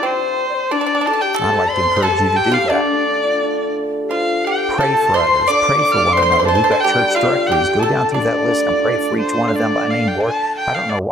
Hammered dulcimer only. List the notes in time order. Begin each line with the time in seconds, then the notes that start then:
Already playing: G3
2.70 D3
2.91 A3
3.10 D4
3.25 F4
3.43 A4
4.10 F3
5.49 D3
6.83 G3
8.15 D3
8.33 A3
8.48 D4
8.66 F4
8.83 A4
9.49 D3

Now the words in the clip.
I'd like to encourage you to do that. Pray for others. Pray for one another. We've got church directories. Go down through that list and pray for each one of them by name, Lord. I don't know.